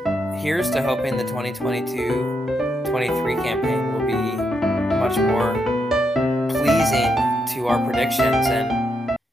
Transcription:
<<
  \new Staff \with { instrumentName = "Grand piano" } { \time 3/4 \key g \major \tempo 4 = 118 << { e''4 d''16 e''16 d''16 c''16 b'4 | g'8. a'16 b'8. c''16 d''8 g'8 | b'16 a'16 fis'16 g'16 a'8. g'16 fis'8 e'16 d'16 | e'16 d'16 e'16 fis'16 g'16 a'16 b'16 a'16 b'8 d''8 |
\key c \major e''8. d''16 e''16 g''16 f''16 g''16 a''4 | g''8 f''8 e''16 g''16 f''8 g''8. e''16 | } \\ { d'2. | d'2. | b2. | b2. |
c'2. | c'2. | } >> }
  \new Staff \with { instrumentName = "Grand piano" } { \clef bass \time 3/4 \key g \major g,4 b,4 a,4 | b,4 c4 d4 | e4 c4 a,4 | g,4 a,4 b,4 |
\key c \major c4 a,4 b,4 | bes,4 c4 bes,4 | }
>>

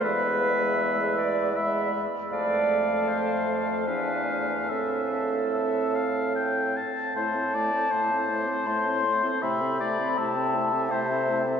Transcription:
<<
  \new Staff \with { instrumentName = "Flute" } { \time 3/4 \key a \minor \tempo 4 = 79 b''2 b''8 r8 | a''2 gis''4 | a''2~ a''8 r8 | a''2 c'''4 |
b''4 a''4 e''4 | }
  \new Staff \with { instrumentName = "Oboe" } { \time 3/4 \key a \minor e''2 e''8 r8 | f''2 f''4 | e''4 e''8 f''8 g''8 a''8 | c''8 d''8 c''2 |
e''8 d''8 e''4 c''4 | }
  \new Staff \with { instrumentName = "Clarinet" } { \time 3/4 \key a \minor b'4. d''8 e''8 r8 | d''4 c''4 b'4 | a'2~ a'8 r8 | e'16 a'16 e'16 a'16 e'16 a'16 e'16 a'16 e'16 a'16 e'16 a'16 |
e'16 a'16 e'16 a'16 e'16 a'16 e'16 a'16 e'16 a'16 e'16 a'16 | }
  \new Staff \with { instrumentName = "French horn" } { \time 3/4 \key a \minor gis2 gis8. r16 | a2 d'4 | c'2~ c'8 r8 | a16 c'16 a16 c'16 a16 c'16 a16 c'16 a16 c'16 a16 c'16 |
a16 c'16 a16 c'16 a16 c'16 a16 c'16 a16 c'16 a16 c'16 | }
  \new Staff \with { instrumentName = "Bassoon" } { \clef bass \time 3/4 \key a \minor e,2~ e,8 r8 | f,2 e,4 | a,2~ a,8 r8 | a,4 a,4 a,4 |
c4 c4 c4 | }
>>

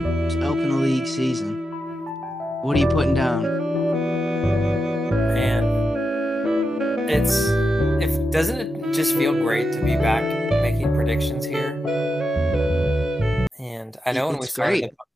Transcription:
<<
  \new Staff \with { instrumentName = "Tine electric piano" } { \time 4/4 \key e \dorian \tempo 4 = 89 << { r2 r8 b''8 a''16 g''16 e''8 | r1 | r1 | r1 |
r1 | } \\ { <e e' fis' g' d''>1 | <e e' fis' g' cis'' d''>4 r8 <e e' fis' g' d''>8 r8 <e e' fis' g' cis'' d''>4 <a e' g' b' cis'' e''>8~ | <a e' g' b' cis'' e''>4 r8 <a e' g' b' d''>8 r8 <a e' g' b' d''>4 <d d' e' fis' cis''>8~ | <d d' e' fis' cis''>4 r8 <d d' e' fis' b'>8 r8 <e d' e' fis' d'' e''>4 r8 |
<d d' fis' a' cis''>4 r8 <d d' fis' a' e''>8 r8 <d d' fis' a' b' cis''>4 r8 | } >> }
  \new Staff \with { instrumentName = "Alto saxophone" } { \time 4/4 \key e \dorian e'2. r4 | r4 cis'16 d'8 b4.~ b16 cis'8~ | cis'16 d'8 cis'8. e'16 d'16 cis'16 b8 g'4 r16 | r4 e'4 fis'8. a'8. d''8 |
r4 a'8 b'8 cis''8 b'4 a'8 | }
  \new Staff \with { instrumentName = "Fingered electric bass" } { \clef bass \time 4/4 \key e \dorian e,8. r2. r16 | e,,8. r4. r16 g,,8 r8 a,,8 | a,,8. r4. r16 b,,8 a,,8 d,8~ | d,8. r4. r16 cis,8 r8 a,,8 |
d,8. r4. e,16 d,16 e,16 d,16 r16 a,,16 b,,16 | }
>>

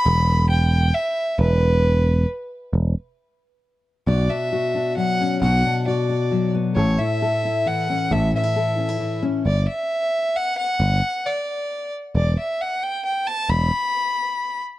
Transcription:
<<
  \new Staff \with { instrumentName = "Fiddle" } { \time 3/4 \key b \minor \tempo 4 = 134 b''4 g''4 e''4 | b'2 r4 | r2. | d''8 e''4. fis''4 |
fis''4 d''4. r8 | cis''8 e''4. fis''4 | e''8 e''2 r8 | d''8 e''4. fis''8 fis''8~ |
fis''4 d''4. r8 | d''8 e''8 fis''8 g''8 g''8 a''8 | b''2~ b''8 r8 | }
  \new Staff \with { instrumentName = "Steel-string acoustic guitar" } { \time 3/4 \key b \minor << { r2. | r2. | r2. | fis'8 d'8 fis'8 d'4 cis'8 |
fis'8 d'8 fis'8 d'4 b8 | a'8 e'8 a'8 e'4 cis'8 | a'8 cis'16 e'16 a'8 cis'16 e'8. cis'8 | r2. |
r2. | r2. | r2. | } \\ { r2. | r2. | r2. | b,2 fis4 |
b,2 fis4 | a,2 e4 | a,2 e4 | r2. |
r2. | r2. | r2. | } >> }
  \new Staff \with { instrumentName = "Picked electric bass" } { \clef bass \time 3/4 \key b \minor e,,2 r4 | e,,2 r4 | e,,8 r2 r8 | b,,8 r2 r8 |
b,,8 r2 r8 | a,,8 r2 r8 | a,,8 r2 r8 | g,,8 r2 r8 |
g,,8 r2 r8 | e,,8 r2 r8 | e,,8 r2 r8 | }
>>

